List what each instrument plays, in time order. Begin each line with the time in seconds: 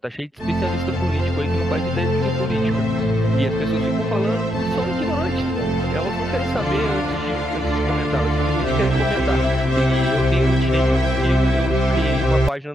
0.40 double bass section F1, cello section F2, harp F2, viola section A3, violin section A4 A5
0.58 harp C3
0.67 viola section C4, violin section C5 F5
0.75 harp F4
0.92 double bass section F1, cello section F2, viola section A3, harp A4, violin section A4 A5
1.09 harp C5
1.17 viola section C4, violin section C5 F5
1.26 harp A4
1.44 double bass section F1, cello section F2, harp F2, viola section A3, violin section A4 A5
1.61 harp C3
1.70 viola section C4, violin section C5 F5
1.79 harp F4
1.95 double bass section F1, cello section F2, viola section A3, harp A4, violin section A4 A5
2.12 harp C5
2.21 viola section C4, violin section C5 F5
2.47 double bass section A1, harp A2, cello section A2, viola section A3, violin section A4 C5
2.64 harp E3
2.72 viola section C4, violin section C5 E5
2.98 double bass section A1, cello section A2, viola section A3, violin section A4 C5, harp A4
3.16 harp C5
3.25 viola section C4, violin section C5 E5
3.33 harp A4
3.50 double bass section A1, cello section A2, harp A2, viola section A3, violin section A4 C5
3.68 harp E3
3.75 viola section C4, violin section C5 E5
3.85 harp E4
4.01 double bass section A1, cello section A2, viola section A3, harp A4, violin section A4 C5
4.19 harp C5
4.27 viola section C4, violin section C5 E5
4.37 harp A4
4.53 double bass section F1, cello section F2, harp F3, viola section A3, violin section A4 A5
4.70 harp C4
4.78 viola section C4, violin section C5 F5
5.03 double bass section F1, cello section F2, viola section A3, violin section A4 A5, harp C5
5.21 harp F5
5.29 viola section C4, violin section C5 F5
5.39 harp C5
5.54 double bass section F1, cello section F2, harp F3, viola section A3, violin section A4 A5
5.73 harp C4
5.79 viola section C4, violin section C5 F5
5.90 harp A4
6.06 double bass section F1, cello section F2, viola section A3, violin section A4 A5, harp C5
6.25 harp F5
6.31 viola section C4, violin section C5 F5
6.41 harp C5
6.57 double bass section D2, cello section D3, harp D3, viola section F4, violin section A4 D5
6.75 harp A3
6.83 viola section D4, violin section F4 F5
6.92 harp F4
7.09 double bass section D2, cello section D3, viola section F4, harp A4, violin section A4 D5
7.26 harp D5
7.34 viola section D4, violin section F4 F5
7.43 harp A4
7.60 double bass section D2, cello section D3, harp D3, viola section F4, violin section A4 D5
7.78 harp A3
7.87 viola section D4, violin section F4 F5
7.95 harp F4
8.12 double bass section D2, cello section D3, viola section F4, harp A4, violin section A4 D5
8.30 harp D5
8.37 viola section D4, violin section F4 F5
8.46 harp A4
8.63 double bass section C2, cello section C3, harp C3, viola section G4, violin section C5 E5
8.81 harp G3
8.91 viola section E4, violin section E5 G5
8.98 harp G4
9.14 double bass section C2, cello section C3, viola section G4, violin section C5 E5, harp C5
9.41 viola section E4, violin section E5 G5
9.49 harp C5
9.66 double bass section C2, cello section C3, harp C3, viola section G4, violin section C5 E5
9.84 harp G3
9.92 viola section E4, violin section E5 G5
10.00 harp G4
10.17 double bass section C2, cello section C3, viola section G4, harp C5, violin section C5 E5
10.35 harp E5
10.43 viola section E4, violin section E5 G5
10.51 harp C5
10.67 double bass section C2, cello section C3, harp C3, viola section G4, violin section C5 E5
10.85 harp G3
10.93 viola section E4, violin section E5 G5
11.02 harp G4
11.18 double bass section C2, cello section C3, viola section G4, violin section C5 E5, harp C5
11.44 viola section E4, violin section E5 G5
11.53 harp C5
11.69 double bass section C2, harp C3, cello section C3, viola section G4, violin section C5 E5
11.87 harp G3
11.94 viola section E4, violin section E5 G5
12.04 harp G4
12.20 double bass section C2, cello section C3, viola section G4, harp C5, violin section C5 E5
12.38 harp E5